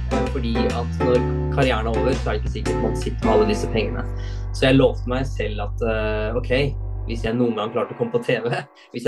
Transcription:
Already playing: tonewheel organ B1
0.11 hollow-body jazz guitar A3 C4 G4 B4, snare, ride
0.26 tonewheel organ C2, ride
0.55 hollow-body jazz guitar A3 C4 G4 B4
0.69 tonewheel organ E2, hi-hat pedal, ride
1.00 hollow-body jazz guitar D3 C4 F#4 A4
1.14 tonewheel organ D2, ride
1.62 tonewheel organ C2, hi-hat pedal, ride
1.94 hollow-body jazz guitar D3 C4 F#4 A4, ride
2.11 tonewheel organ B1, snare, ride
2.46 kick
2.64 tonewheel organ A1, hollow-body jazz guitar D3 C4 F#4 A4, hi-hat pedal, ride
3.01 ride
3.22 tonewheel organ G1, hollow-body jazz guitar G3 B3 F4 A4, kick, crash
3.61 cymbal swell

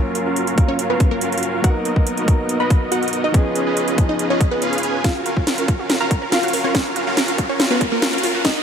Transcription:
Already playing: grand piano F#3 A#3 C#4 F4 A#4 F5, supersaw synth C#4 F4 F#4 A#4 F5
0.15 closed hi-hat
0.26 supersaw synth C#4 F4 F#4 A#4 F5
0.36 closed hi-hat
0.47 closed hi-hat
0.56 grand piano F#3 A#3 C#4 A#4 F5, supersaw synth C#4 F4 F#4 A#4 F5, kick, closed hi-hat
0.68 synth pluck C#4 C#5
0.79 closed hi-hat
0.90 synth pluck B3 B4, supersaw synth C#4 F4 F#4 A#4 F5
1.00 kick, closed hi-hat
1.11 synth pluck A#3 A#4
1.21 supersaw synth C#4 F4 F#4 A#4 F5, closed hi-hat
1.32 closed hi-hat
1.38 closed hi-hat
1.43 closed hi-hat
1.62 grand piano F#3 A#3 B3 D#4 A#4, supersaw synth B3 D#4 F#4 A#4 D#5, synth pluck F#4 F#5, kick, closed hi-hat
1.85 closed hi-hat
1.96 supersaw synth B3 D#4 F#4 A#4 D#5, kick
2.07 closed hi-hat
2.17 closed hi-hat
2.26 grand piano F#3 B3 D#4, supersaw synth B3 D#4 F#4 A#4 D#5, kick, closed hi-hat
2.30 grand piano A#4
2.49 closed hi-hat
2.60 supersaw synth B3 D#4 F#4 A#4 D#5, synth pluck B4 B5
2.70 kick, closed hi-hat
2.92 supersaw synth B3 D#4 F#4 A#4 D#5, synth pluck F#4 F#5, closed hi-hat
3.03 closed hi-hat
3.08 closed hi-hat
3.13 closed hi-hat
3.24 synth pluck D#4 D#5
3.32 grand piano F3 B3 C#4 D#4 G#4, supersaw synth C#4 F4 G#4 B4 D#5, kick, closed hi-hat
3.56 closed hi-hat
3.67 supersaw synth C#4 F4 G#4 B4 D#5
3.77 closed hi-hat
3.88 closed hi-hat
3.96 grand piano F3 B3 C#4 D#4, supersaw synth C#4 F4 G#4 B4 D#5, kick, closed hi-hat
4.00 grand piano G#4
4.09 synth pluck D#4 D#5
4.19 closed hi-hat
4.30 synth pluck C#4 C#5, supersaw synth C#4 F4 G#4 B4 D#5
4.41 kick, closed hi-hat
4.51 synth pluck B3 B4
4.62 supersaw synth C#4 F4 G#4 B4 F5, closed hi-hat
4.73 closed hi-hat
4.78 closed hi-hat
4.83 supersaw synth C#4 F4 G#4 B4 G#5, closed hi-hat
5.04 supersaw synth C#4 F4 F#4 A#4 F5, synth pluck F4 F5, synth arpeggio sound F4, kick, snare, closed hi-hat, riser
5.15 synth arpeggio sound F#4
5.26 synth arpeggio sound A#4, closed hi-hat
5.37 supersaw synth C#4 F4 F#4 A#4 F5, synth arpeggio sound F4, kick
5.47 synth arpeggio sound F4, snare, closed hi-hat
5.58 synth arpeggio sound A#4, closed hi-hat
5.68 supersaw synth C#4 F4 F#4 A#4 F5, synth arpeggio sound F4, kick, closed hi-hat
5.79 synth arpeggio sound F#4
5.90 synth arpeggio sound A#4, snare, closed hi-hat
6.01 supersaw synth C#4 F4 F#4 A#4 F5, synth arpeggio sound F4, synth pluck A#4 A#5
6.11 synth arpeggio sound F4, kick, closed hi-hat
6.22 synth arpeggio sound A#4
6.32 supersaw synth C#4 F4 F#4 A#4 F5, synth pluck F4 F5, synth arpeggio sound F4, snare, closed hi-hat
6.43 synth arpeggio sound F#4, closed hi-hat
6.48 closed hi-hat
6.53 synth arpeggio sound A#4, open hi-hat
6.64 synth pluck C#4 C#5, synth arpeggio sound F4
6.75 supersaw synth C#4 F4 F#4 A#4 F5, synth arpeggio sound F4, kick, snare, closed hi-hat
6.86 synth arpeggio sound A#4
6.96 synth arpeggio sound F4, closed hi-hat
7.07 supersaw synth C#4 F4 F#4 A#4 F5, synth arpeggio sound F#4
7.17 synth arpeggio sound A#4, snare, closed hi-hat
7.28 synth arpeggio sound F4, closed hi-hat
7.38 supersaw synth C#4 F4 F#4 A#4 F5, synth arpeggio sound F4, kick, closed hi-hat
7.49 synth pluck C#4 C#5, synth arpeggio sound A#4
7.60 synth arpeggio sound F4, snare, closed hi-hat
7.71 synth pluck B3 B4, supersaw synth C#4 F4 F#4 A#4 F5, synth arpeggio sound F#4
7.81 synth arpeggio sound A#4, kick, closed hi-hat
7.92 synth pluck A#3 A#4, synth arpeggio sound F4
8.02 supersaw synth C#4 F4 F#4 A#4 F5, synth arpeggio sound F4, snare, closed hi-hat
8.13 synth arpeggio sound A#4, closed hi-hat
8.18 closed hi-hat
8.23 synth arpeggio sound F4, open hi-hat
8.35 synth arpeggio sound F#4
8.45 supersaw synth B3 D#4 F#4 A#4 D#5, synth pluck D#4 D#5, synth arpeggio sound A#4, kick, snare, closed hi-hat
8.56 synth arpeggio sound D#4

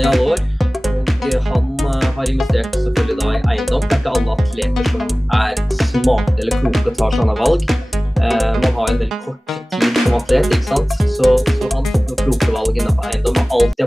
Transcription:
0.04 synth pluck B3, closed hi-hat
0.13 kick, snare
0.27 synth pluck G#3
0.37 analog synth bass G#1, closed hi-hat
0.61 synth pluck B3, kick, cowbell
0.75 closed hi-hat, cowbell, low woodblock
0.84 analog synth bass G#1, synth pluck G#3, closed hi-hat, cowbell
1.08 kick, snare
1.22 synth pluck B3
1.31 analog synth bass G#1, closed hi-hat
1.45 synth pluck G#3
1.55 kick, low woodblock
1.79 analog synth bass G#1, synth pluck D#4, closed hi-hat
1.93 closed hi-hat
2.02 synth pluck D#3, kick, snare, cowbell
2.26 analog synth bass G#1, closed hi-hat
2.40 synth pluck G#4, low woodblock
2.50 kick, cowbell, low woodblock
2.64 synth pluck G#3, closed hi-hat
2.73 analog synth bass G#1, vibraphone F#4, closed hi-hat, cowbell
2.97 synth pluck B3, vibraphone C#4, kick, snare
3.11 vibraphone C#4, cowbell
3.20 analog synth bass G#1, synth pluck G#3, closed hi-hat
3.34 low woodblock
3.44 kick
3.58 synth pluck B3
3.68 analog synth bass G#1, closed hi-hat, cowbell
3.82 synth pluck G#3, closed hi-hat
3.91 kick, snare
4.15 analog synth bass G#1, synth pluck B3, closed hi-hat, low woodblock
4.39 synth pluck G#3, kick, cowbell
4.53 closed hi-hat
4.62 analog synth bass G#1, vibraphone B3, closed hi-hat, cowbell
4.76 synth pluck B3
4.86 kick, snare
5.00 synth pluck G#3, low woodblock
5.09 analog synth bass G#1, closed hi-hat
5.33 synth pluck B3, kick
5.57 analog synth bass G#1, synth pluck G#3, closed hi-hat
5.71 closed hi-hat, cowbell
5.80 kick, snare, low woodblock
5.94 synth pluck B3
6.04 analog synth bass G#1, closed hi-hat
6.18 synth pluck G#3
6.28 kick, cowbell
6.42 closed hi-hat
6.51 analog synth bass G#1, synth pluck B3, closed hi-hat, cowbell
6.65 low woodblock
6.75 synth pluck G#3, kick, snare
6.98 analog synth bass G#1, closed hi-hat, cowbell
7.12 synth pluck B3
7.22 kick
7.36 synth pluck G#3
7.46 analog synth bass G#1, closed hi-hat, cowbell, low woodblock
7.60 closed hi-hat
7.69 synth pluck B3, kick, snare
7.93 analog synth bass G#1, synth pluck G#3, closed hi-hat
8.16 kick, cowbell
8.30 synth pluck B3, closed hi-hat, cowbell, low woodblock
8.40 analog synth bass G#1, closed hi-hat, cowbell
8.54 synth pluck G#3
8.64 kick, snare
8.87 analog synth bass G#1, synth pluck B3, closed hi-hat
9.11 synth pluck G#3
9.49 synth pluck D#3
9.72 synth pluck F#3
9.82 snare
9.96 snare
10.05 synth pluck G#3, kick, cowbell, cabasa, low woodblock
10.19 closed hi-hat, cabasa
10.29 analog synth bass G#1, vibraphone F#4, closed hi-hat, cowbell
10.43 synth pluck G#3, cabasa
10.53 kick, snare, cabasa
10.67 synth pluck G#3, cabasa
10.76 analog synth bass G#1, closed hi-hat, cowbell
10.90 cabasa, low woodblock
11.00 synth pluck G#3, vibraphone G#4, kick, cabasa
11.15 cabasa
11.24 analog synth bass G#1, synth pluck G#3, closed hi-hat, cowbell
11.37 closed hi-hat, cabasa
11.47 kick, snare, cabasa
11.61 synth pluck G#3, cowbell, cabasa
11.71 analog synth bass G#1, closed hi-hat, low woodblock
11.85 synth pluck G#3, cabasa
11.94 kick, cowbell, cabasa
12.08 closed hi-hat, cabasa
12.18 analog synth bass G#1, synth pluck G#3, closed hi-hat, cowbell
12.32 cabasa
12.42 synth pluck G#3, kick, snare, cowbell, cabasa
12.56 cabasa, low woodblock
12.65 analog synth bass G#1, closed hi-hat
12.79 synth pluck G#3, cabasa
12.89 kick, cabasa
13.03 synth pluck G#3, cabasa
13.12 analog synth bass G#1, closed hi-hat
13.27 closed hi-hat, cowbell, cabasa
13.36 synth pluck G#3, kick, snare, cabasa, low woodblock
13.50 cabasa
13.60 analog synth bass G#1, synth pluck G#3, closed hi-hat

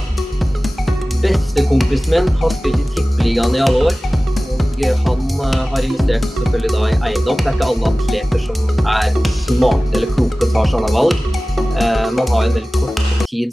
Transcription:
Already playing: sub drop
0.09 sub bass C#2
0.17 synth arpeggio sound F#4, closed hi-hat, tambourine
0.32 sub bass F#1, tambourine
0.41 kick, tambourine
0.55 synth arpeggio sound G#4, tambourine
0.64 closed hi-hat, tambourine, percussion blips
0.78 sub bass F#1, synth arpeggio sound F#5, tambourine
0.87 synth pluck F#4, kick, tambourine
1.01 synth arpeggio sound F#4, closed hi-hat
1.11 sub bass C#2, closed hi-hat, tambourine
1.25 tambourine
1.34 synth arpeggio sound G#4, kick, tambourine
1.48 tambourine
1.57 sub bass C#2, synth arpeggio sound F#5, closed hi-hat, tambourine
1.72 tambourine
1.81 sub bass B1, synth arpeggio sound F#4, finger snap, kick, tambourine
2.04 sub bass B1, closed hi-hat, tambourine
2.18 sub bass F#1, synth arpeggio sound G#4, tambourine
2.27 sub bass F#1, kick, tambourine
2.41 synth arpeggio sound F#5, tambourine
2.50 closed hi-hat, tambourine, percussion blips
2.64 sub bass F#1, synth arpeggio sound F#4, tambourine
2.74 kick, tambourine
2.88 closed hi-hat
2.97 sub bass C#2, synth arpeggio sound G#4, closed hi-hat, tambourine
3.11 tambourine
3.20 synth arpeggio sound F#5, kick, tambourine
3.34 sub bass F#1, tambourine
3.43 sub bass C#2, synth arpeggio sound F#4, closed hi-hat, tambourine, percussion blips
3.57 tambourine
3.66 finger snap, kick, tambourine, percussion blips
3.81 sub bass C#2, synth arpeggio sound G#4
3.89 closed hi-hat, tambourine
4.03 sub bass F#1, synth arpeggio sound F#5, tambourine
4.13 kick, tambourine
4.27 synth arpeggio sound F#4, tambourine
4.36 closed hi-hat, tambourine, percussion blips
4.50 sub bass F#1, tambourine
4.60 synth arpeggio sound G#4, kick, tambourine
4.74 closed hi-hat
4.82 sub bass C#2, synth arpeggio sound F#5, closed hi-hat, tambourine
4.96 tambourine
5.06 synth arpeggio sound F#4, kick, tambourine
5.20 tambourine
5.29 sub bass F#2, closed hi-hat, tambourine
5.43 sub bass F#1, synth arpeggio sound G#4, tambourine
5.53 finger snap, kick, tambourine
5.67 synth arpeggio sound F#5
5.76 sub bass E1, closed hi-hat, tambourine
5.90 synth arpeggio sound E4, tambourine
5.99 sub bass F#1, synth stab A3 C#4 E4 F#4, kick, tambourine
6.14 tambourine
6.22 synth arpeggio sound G#4, closed hi-hat, tambourine, percussion blips
6.36 sub bass F#1, synth arpeggio sound F#4, tambourine
6.46 synth arpeggio sound F#5, kick, tambourine
6.60 closed hi-hat
6.69 sub bass C#2, synth arpeggio sound F#4, closed hi-hat, tambourine
6.83 tambourine
6.92 kick, tambourine
7.06 sub bass F#1, synth arpeggio sound G#4, tambourine
7.16 sub bass C#2, synth arpeggio sound F#4, closed hi-hat, tambourine, percussion blips
7.29 synth stab A3 C#4 E4 F#4, synth arpeggio sound F#5, tambourine
7.39 finger snap, kick, tambourine, percussion blips
7.53 sub bass C#2, synth arpeggio sound F#4
7.62 closed hi-hat, tambourine
7.76 sub bass F#1, tambourine
7.85 synth stab A3 C#4 E4 F#4, synth arpeggio sound G#4, kick, tambourine
7.99 synth arpeggio sound F#4, tambourine
8.08 synth arpeggio sound F#5, closed hi-hat, tambourine, percussion blips
8.23 sub bass F#1, tambourine
8.32 synth arpeggio sound F#4, kick, tambourine
8.46 closed hi-hat
8.55 sub bass C#2, closed hi-hat, tambourine
8.69 synth arpeggio sound G#4, tambourine
8.78 synth arpeggio sound F#4, kick, tambourine
8.92 synth arpeggio sound F#5, tambourine
9.02 sub bass C#2, closed hi-hat, tambourine
9.15 synth stab A3 C#4 E4 F#4, synth arpeggio sound F#4, tambourine
9.25 sub bass B1, finger snap, kick, tambourine
9.48 sub bass B1, synth arpeggio sound G#4, closed hi-hat, tambourine
9.62 sub bass F#1, synth arpeggio sound F#4, tambourine
9.71 sub bass F#1, synth stab A3 C#4 E4 F#4, synth arpeggio sound F#5, kick, tambourine
9.86 tambourine
9.94 synth arpeggio sound F#4, closed hi-hat, tambourine, percussion blips
10.09 sub bass F#1, tambourine
10.18 kick, tambourine
10.32 synth arpeggio sound G#4, closed hi-hat
10.41 sub bass C#2, synth arpeggio sound F#4, closed hi-hat, tambourine
10.55 synth arpeggio sound F#5, tambourine
10.64 kick, tambourine
10.78 sub bass F#1, synth arpeggio sound F#4, tambourine
10.88 sub bass C#2, closed hi-hat, tambourine, percussion blips
11.02 synth stab A3 C#4 E4 F#4, tambourine
11.11 synth arpeggio sound G#4, finger snap, kick, tambourine, percussion blips
11.25 sub bass C#2, synth arpeggio sound F#4
11.34 synth arpeggio sound F#5, closed hi-hat, tambourine
11.48 sub bass F#1, tambourine
11.57 synth stab A3 C#4 E4 F#4, synth arpeggio sound F#4, tambourine
11.71 tambourine
11.81 closed hi-hat, tambourine, percussion blips
11.95 sub bass F#1, synth arpeggio sound G#4, tambourine
12.04 synth arpeggio sound F#4, tambourine
12.17 synth arpeggio sound F#5, closed hi-hat, tambourine, percussion blips
12.27 sub bass C#2, closed hi-hat, tambourine
12.41 synth arpeggio sound F#4, tambourine
12.50 tambourine
12.64 tambourine
12.74 sub bass C#2, synth arpeggio sound F#4, closed hi-hat, tambourine
12.87 synth stab A3 C#4 E4 F#4, tambourine
12.97 sub bass C#2, synth arpeggio sound G#4, finger snap, tambourine
13.11 tambourine
13.20 synth arpeggio sound F#4, closed hi-hat, tambourine, percussion blips

